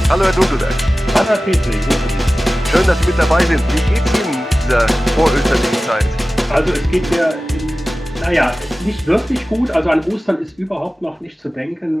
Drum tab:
RD |x---x-x-x---x---x---x---x---x---|x-x-x---x-x-x---x---x-------x---|x---x-x-x---x---x---x---x---x---|x-x-x---x-x-x---x---x-x-x-x-x-x-|
HH |------x-------------------x-----|--x---x-----------x-----o-------|------x-------------------x-----|--x---x-----------x-------------|
SH |x---x---x---x---x---x---x---x---|x---x---x---x---x---x---x---x---|x---x---x---x---x---x---x---x---|x---x---x---x---x---x---x-xxx---|
SD |----o---o-----o-----o-o-o-------|--------o-----o---o-o---o-o-----|----o---o-----o-----o-o-o-------|--------o---o-o-o-o-o-o-o-ooo---|
BD |o-----------------o-------------|o---------------o-----------o---|o-----------------o-------------|o-------------------------------|

RD |x---x-x-x---x---x---x---x---x---|x-x-x---x-x-x---x---x-------x-x-|x---x-x-x---x---x---x---x---x---|x-x-x---x-x-x---x---x-x-x-x-x-x-|
HH |------x-------------------x-----|--x---x-----------x-----o-------|------x-------------------x-----|--x---x-----------x-------------|
SH |x---x---x---x---x---x---x---x---|x---x---x---x---x---xxxxx---x---|x---x---x---x---x---x---x---x---|x---x---x---x---x---x---x---x---|
SD |----o---o-----o-----o-o-o-------|--------o-----o---o-ooooo-o-----|----o---o-----o-----o-o-o-------|--------o-----o---o-o-o-o-o-----|
BD |o-----------------o-------------|o---------------o---------------|o-----------------o-------------|o---------------o---------------|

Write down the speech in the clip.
Hallo, Herr Dunkelberg. Hallo, Herr Petri, grüße Sie. Schön, dass Sie mit dabei sind. Wie geht's Ihnen in dieser vorösterlichen Zeit? Also es geht mir, naja, nicht wirklich gut. Also an Ostern ist überhaupt noch nicht zu denken.